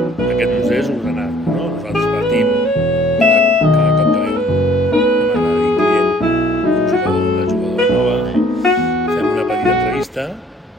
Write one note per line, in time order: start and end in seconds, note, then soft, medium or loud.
0.18 0.55 B1 medium
0.18 0.86 B4 medium
0.62 0.91 A3 medium
0.62 0.91 B3 medium
0.62 0.91 C#4 medium
0.62 0.91 D4 medium
1.03 1.40 E2 medium
1.46 1.76 F3 medium
1.46 1.76 G#3 medium
1.46 1.76 D4 soft
1.46 1.76 E4 medium
1.89 2.26 A1 medium
1.95 2.23 G#4 medium
2.22 2.67 B4 medium
2.31 2.61 G#3 medium
2.31 2.61 A3 medium
2.31 2.61 B3 medium
2.31 2.62 C#4 medium
2.66 3.20 C#5 medium
2.75 3.12 E1 medium
3.18 3.48 G#3 medium
3.18 3.48 A3 soft
3.18 3.48 B3 soft
3.18 3.48 C#4 medium
3.18 3.66 E5 loud
3.61 3.98 B1 medium
3.61 3.98 D#3 medium
3.61 4.24 D#5 loud
4.05 4.34 A3 medium
4.05 4.34 B3 soft
4.05 4.34 C#4 medium
4.05 4.35 D#4 medium
4.26 4.38 A4 medium
4.37 4.92 B4 medium
4.48 4.85 F#1 medium
4.48 4.85 F#2 medium
4.91 5.20 A3 medium
4.91 5.21 B3 medium
4.91 5.21 C#4 medium
4.91 5.21 D#4 medium
4.91 5.37 B4 loud
5.34 5.71 E2 medium
5.34 5.77 G#4 loud
5.76 6.06 F#3 medium
5.76 6.06 G#3 medium
5.76 6.06 D#4 medium
5.76 6.06 E4 medium
5.76 6.17 G#4 medium
6.21 6.57 B1 medium
6.21 6.66 E4 medium
6.63 6.92 F#3 medium
6.63 6.92 G#3 medium
6.63 6.92 D#4 soft
6.63 6.94 D#4 medium
6.63 6.92 E4 medium
6.93 7.08 F#4 medium
7.05 7.42 F#2 medium
7.05 7.42 F#3 medium
7.05 7.48 A4 medium
7.47 7.77 F#3 medium
7.47 7.77 A3 medium
7.47 7.77 E4 medium
7.78 8.30 B4 medium
7.89 8.27 B1 medium
8.33 8.63 A3 medium
8.33 8.64 B3 medium
8.33 8.64 C4 medium
8.33 8.64 D#4 medium
8.64 9.03 F#4 medium
8.77 9.14 E2 medium
9.08 9.20 G#4 medium
9.20 9.49 G#3 medium
9.20 9.50 D#4 medium
9.20 9.50 E4 soft
9.20 9.50 F#4 medium
9.20 9.48 G#4 medium
9.49 9.62 F#4 medium
9.63 10.00 B1 medium
9.63 9.94 F#4 medium
9.93 10.03 G#4 medium